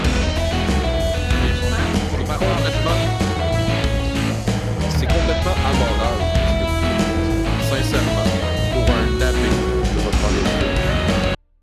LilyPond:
<<
  \new Staff \with { instrumentName = "Lead electric guitar" } { \time 4/4 \key e \lydian \tempo 4 = 190 <b b'>8 <dis' dis''>8 <e' e''>8 <fis' fis''>4 <e' e''>4 <b b'>8~ | <b b'>4. r2 r8 | <cis' cis''>8 <dis' dis''>8 <e' e''>8 <fis' fis''>4 <e' e''>4 <cis' cis''>8~ | <cis' cis''>4. r2 r8 |
<e' e''>8 <e' e''>8 <gis' gis''>8 <gis' gis''>8 <ais' ais''>8 <gis' gis''>8 <fis' fis''>8 <e' e''>8~ | <e' e''>2.~ <e' e''>8 r8 | <cis' cis''>8 <dis' dis''>4 <e' e''>8 <cis' cis''>8 <dis' dis''>4 <e' e''>8 | <fis' fis''>2. r4 |
r4 dis''8 cis''4 dis''8 cis''8 cis''8 | }
  \new Staff \with { instrumentName = "Overdriven electric guitar" } { \time 4/4 \key e \lydian <e gis b e'>8 r4 <e gis b e'>8 r2 | <e gis b e'>8 r4 <e gis b e'>8 r4. <a, e a cis' e'>8 | r4 <a, e a cis' e'>8 r2 <a, e a cis' e'>8 | r4 <a, e a cis' e'>8 r2 r8 |
<e gis b e'>8 r4 <e gis b e'>8 r2 | <e gis b e'>8 r4 <e gis b e'>8 r4. <a, e a cis' e'>8 | r4 <a, e a cis' e'>8 r2 r8 | <b, dis fis b dis'>8 r4 <b, dis fis b dis'>8 r2 |
<fis ais cis' fis'>8 <fis ais cis' fis'>8 <fis ais cis' fis'>8 <fis ais cis' fis'>8 <fis ais cis' fis'>8 <fis ais cis' fis'>8 <fis ais cis' fis'>8 <fis ais cis' fis'>8 | }
  \new Staff \with { instrumentName = "Overdriven electric guitar" } { \clef bass \time 4/4 \key e \lydian <e, b, e>8 r4 <e, b, e>8 r2 | <e, b, e>8 r4 <e, b, e>8 r4. <a, e a>8 | r4 <a, e a>8 r2 <a, e a>8 | r4 <a, e a>8 r2 r8 |
<e, b, e>8 r4 <e, b, e>8 r2 | <e, b, e>8 r4 <e, b, e>8 r4. <a, e a>8 | r4 <a, e a>8 r2 r8 | <b, fis b>8 r4 <b, fis b>8 r2 |
<fis, cis fis>8 <fis, cis fis>8 <fis, cis fis>8 <fis, cis fis>8 <fis, cis fis>8 <fis, cis fis>8 <fis, cis fis>8 <fis, cis fis>8 | }
  \new Staff \with { instrumentName = "Picked electric bass" } { \clef bass \time 4/4 \key e \lydian e,,8 e,,8 e,,8 e,,8 cis,8 b,,8 e,,8 e,,8 | e,,8 e,,8 e,,4 e,,8 e,,8 gis,,8 a,,8 | a,,8 a,,8 a,,8 a,,8 fis,8 e,8 a,,8 a,,8 | a,,8 a,,8 a,,4 a,,8 a,,8 dis,4 |
e,,8 e,,8 e,,8 e,,8 cis,8 b,,8 e,,8 e,,8 | e,,8 e,,8 e,,4 e,,8 e,,8 gis,,8 a,,8 | a,,8 a,,8 a,,8 a,,8 fis,8 e,8 a,,8 ais,,8 | b,,8 b,,8 b,,4 b,,8 b,,8 gis,,4 |
fis,,4 fis,,8 fis,,8 ais,,8 e,8 fis,,4 | }
  \new DrumStaff \with { instrumentName = "Drums" } \drummode { \time 4/4 <cymc bd>4 hho4 <hho sn>4 hho4 | <hho bd>4 hho4 <hho sn>4 hho4 | hho4 hho4 <hho sn>4 hho4 | <hho bd>4 hho4 <hho sn>4 sn8 tomfh8 |
<cymc bd>4 hho4 <hho sn>4 hho4 | <hho bd>4 hho4 <hho sn>4 hho4 | hho4 hho4 <hho sn>4 hho4 | <hho bd>4 hho4 <hho sn>4 sn8 sn8 |
<cymc bd>4 <hho sn>8 bd8 <hho bd>4 <hho sn>8 bd8 | }
>>